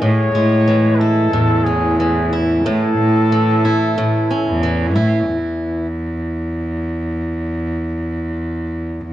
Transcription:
0.00 0.24 A2 loud
0.00 1.32 A2 medium
0.00 0.34 G#3 medium
0.00 1.00 G#4 medium
0.00 0.96 C#5 loud
0.34 1.25 A2 loud
0.34 3.85 G#3 medium
0.68 1.99 E3 medium
0.95 1.00 B4 medium
0.99 2.32 E4 medium
0.99 1.65 A4 medium
1.33 2.57 E2 medium
1.33 2.65 A2 medium
1.64 4.29 C#4 medium
1.64 1.97 G#4 medium
1.97 3.32 E3 medium
1.97 2.35 G#4 medium
2.33 3.64 E4 medium
2.64 2.87 A2 loud
2.64 3.97 A2 medium
2.64 4.59 A4 medium
2.98 3.89 A2 loud
3.32 4.63 E3 medium
3.65 4.95 E4 medium
3.98 5.37 A2 medium
4.31 5.37 C#4 medium
4.49 4.98 E2 medium
4.63 5.86 E3 medium
4.96 5.18 A2 loud
4.96 5.86 E4 medium
5.28 9.12 E2 medium

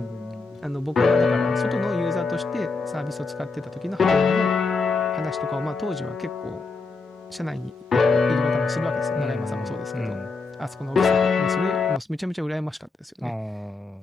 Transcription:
0.00 0.50 F#3 medium
0.00 0.51 F#4 medium
0.00 0.52 A4 medium
0.00 0.53 C#5 medium
0.00 0.54 E5 medium
0.96 3.98 B2 medium
0.96 3.99 B3 medium
1.00 4.00 A4 medium
1.00 4.01 C#5 medium
1.04 4.02 D5 medium
4.00 7.46 F#3 medium
4.00 7.47 F#4 medium
4.04 4.12 G4 medium
4.04 7.49 C#5 medium
4.08 7.51 A4 medium
4.08 7.50 E5 medium
7.91 10.94 B2 medium
7.91 10.95 B3 medium
7.96 10.96 A4 medium
7.96 10.97 C#5 medium
8.00 10.98 D5 medium
10.96 11.97 F#3 medium
10.96 11.97 F#4 medium
11.00 11.97 A4 medium
11.00 11.97 C#5 medium
11.04 11.97 E5 medium

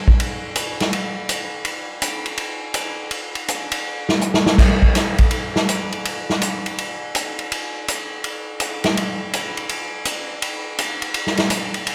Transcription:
0.08 kick medium
0.20 ride medium
0.56 hi-hat pedal soft
0.56 ride medium
0.80 snare soft
0.80 ride soft
0.93 ride medium
1.29 hi-hat pedal medium
1.29 ride medium
1.65 ride medium
2.02 hi-hat pedal medium
2.02 ride medium
2.26 ride soft
2.38 ride medium
2.74 hi-hat pedal soft
2.74 ride medium
3.11 ride medium
3.35 ride soft
3.48 hi-hat pedal medium
3.48 ride medium
3.72 ride medium
4.09 snare soft
4.21 hi-hat pedal medium
4.34 snare soft
4.46 snare medium
4.58 kick medium
4.58 snare soft
4.58 crash medium
4.82 kick soft
4.95 snare soft
4.95 hi-hat pedal soft
4.95 ride medium
5.18 kick medium
5.18 ride soft
5.31 ride medium
5.56 snare soft
5.69 hi-hat pedal medium
5.69 ride medium
5.92 ride soft
6.05 ride medium
6.30 snare soft
6.42 hi-hat pedal medium
6.42 ride medium
6.66 ride soft
6.78 ride medium
7.15 hi-hat pedal medium
7.15 ride medium
7.39 ride soft
7.52 ride medium
7.88 hi-hat pedal soft
7.88 ride medium
8.24 ride soft
8.60 hi-hat pedal soft
8.60 ride medium
8.84 snare soft
8.84 ride soft
8.97 ride medium
9.33 hi-hat pedal medium
9.33 ride medium
9.57 ride soft
9.69 ride medium
10.05 hi-hat pedal medium
10.05 ride medium
10.42 ride medium
10.78 hi-hat pedal medium
10.78 ride medium
11.02 ride soft
11.14 ride medium
11.27 snare soft
11.37 snare soft
11.37 ride soft
11.50 hi-hat pedal medium
11.50 ride medium
11.74 ride soft
11.87 ride medium

